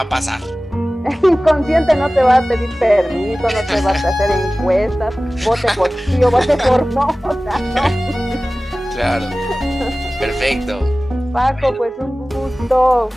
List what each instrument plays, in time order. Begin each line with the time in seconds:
0.11 upright bass C#2, felt piano C#4
0.42 felt piano A#4
0.72 upright bass F#2, felt piano A#3
1.32 upright bass C#2, felt piano F#4
1.62 felt piano A#3, violin F#5
1.92 upright bass F#2, felt piano F#4, violin F5
2.22 felt piano A#3, violin F#5
2.53 upright bass C#2, violin C#5
2.81 felt piano F#4, violin D#5
3.10 upright bass F#2, felt piano C#4, violin F5
3.34 violin G#5
3.39 felt piano A#4, violin F#5
3.69 upright bass C#2, felt piano C#4, violin G#5
4.29 upright bass G#1, felt piano G#4
4.59 felt piano B3
4.88 upright bass C#2, felt piano G#4
5.17 felt piano B3
5.47 upright bass G#1
5.76 felt piano G#4
6.07 upright bass F2, felt piano C#4
6.35 felt piano G#4
6.65 upright bass F#2, felt piano A#3
7.25 upright bass C#2, felt piano F#4
7.54 felt piano A#3, violin F#5
7.83 upright bass F#2, felt piano F#4, violin F5
8.13 felt piano A#3, violin F#5
8.43 upright bass C#2, violin C#5
8.72 felt piano F#4, violin G#5
9.02 upright bass F#2, felt piano C#4, violin F#5
9.31 felt piano A#4, violin A#5
9.60 upright bass C#2, felt piano C#4, violin F5
10.20 upright bass G#1, felt piano G#4
10.51 felt piano B3
10.80 upright bass C#2, felt piano G#4
11.10 felt piano B3
11.40 upright bass G#1
11.69 felt piano G#4
12.00 upright bass C#2, felt piano C#4
12.30 felt piano G#4
12.59 upright bass F#2, felt piano A#3